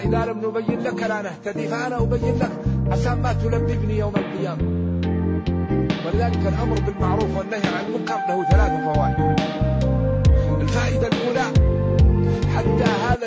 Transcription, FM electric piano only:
0.03 0.15 G3 medium
0.03 0.15 A#3 medium
0.03 0.16 F4 medium
0.03 0.16 A4 loud
0.90 1.09 G3 medium
0.90 1.09 A#3 medium
0.90 1.09 F4 medium
0.90 1.10 A#4 medium
1.55 2.16 D#3 medium
1.55 2.16 C4 medium
1.55 2.17 A#4 medium
1.55 2.16 D5 medium
2.21 2.32 D#3 medium
2.21 2.33 C4 medium
2.21 2.33 D4 medium
2.21 2.33 A#4 loud
2.85 3.46 D#3 medium
2.85 3.46 C4 medium
2.85 3.47 A#4 medium
2.85 3.47 D5 medium
3.51 3.63 D#3 medium
3.51 3.63 C4 medium
3.51 3.63 D4 medium
3.51 3.63 A#4 loud
4.38 4.56 D#3 medium
4.38 4.57 C4 medium
4.38 4.57 D4 medium
4.38 4.57 C5 medium
5.03 5.64 F3 medium
5.03 5.64 A3 medium
5.03 5.64 D#4 medium
5.03 5.64 G4 medium
5.68 5.80 F3 medium
5.68 5.80 A3 medium
5.68 5.81 D#4 medium
5.68 5.81 G4 loud
6.33 6.94 F3 medium
6.33 6.94 A3 medium
6.33 6.94 D#4 medium
6.33 6.95 G4 medium
6.99 7.11 F3 medium
6.99 7.11 A3 medium
6.99 7.11 D#4 medium
6.99 7.11 G4 loud
7.86 8.05 F3 medium
7.86 8.05 A3 medium
7.86 8.05 D#4 medium
7.86 8.05 A4 medium
8.51 9.12 D#3 medium
8.51 9.12 C4 medium
8.51 9.12 A#4 loud
8.51 9.12 D5 medium
9.17 9.28 D#3 loud
9.17 9.29 C4 medium
9.17 9.29 D4 medium
9.17 9.29 A#4 loud
9.81 10.42 D#3 medium
9.81 10.42 C4 medium
9.81 10.43 A#4 medium
9.81 10.42 D5 medium
10.47 10.59 D#3 loud
10.47 10.59 C4 medium
10.47 10.59 D4 medium
10.47 10.60 A#4 loud
11.34 11.53 D#3 medium
11.34 11.53 C4 medium
11.34 11.53 D4 medium
11.34 11.53 C5 medium
11.98 12.59 G3 medium
11.98 12.60 A#3 medium
11.98 12.60 F4 medium
11.98 12.60 G4 medium
12.65 12.76 G3 loud
12.65 12.77 A#3 medium
12.65 12.77 F4 medium
12.65 12.77 A4 loud

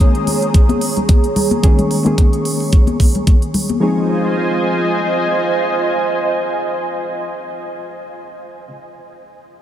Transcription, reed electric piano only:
0.00 1.60 D#3 medium
0.00 1.61 G#3 medium
0.00 1.61 A#3 medium
0.00 1.61 C#4 medium
0.00 1.61 G#4 medium
1.63 2.02 D#3 medium
1.63 2.02 G#3 medium
1.63 2.02 A#3 medium
1.63 2.02 C#4 medium
1.63 2.03 G#4 loud
2.05 3.78 D#3 medium
2.05 3.79 G#3 medium
2.05 3.79 A#3 medium
2.05 3.79 C#4 medium
2.05 3.79 G#4 medium
3.80 8.66 F3 medium
3.80 8.67 G#3 medium
3.80 8.68 C4 medium
3.80 8.69 D#4 medium
3.80 8.69 G#4 medium

